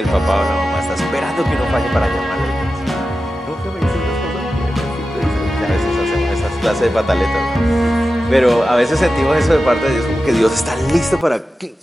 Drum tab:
SD |----o-------o---|----o-------o---|----o-------o---|
FT |o--o---oo--o-o-o|o--o---oo--o-o--|o--o---oo--o-o--|
BD |o-----o-o-------|o-----o-o-------|o-------o-------|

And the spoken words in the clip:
el papá o la mamá está esperando que uno falle para llamarle la atención. Nunca me dices las cosas buenas, siempre dices. A veces hacemos esas clases de pataletas, ¿no? Pero a veces sentimos eso de parte de Dios, como que Dios está listo para.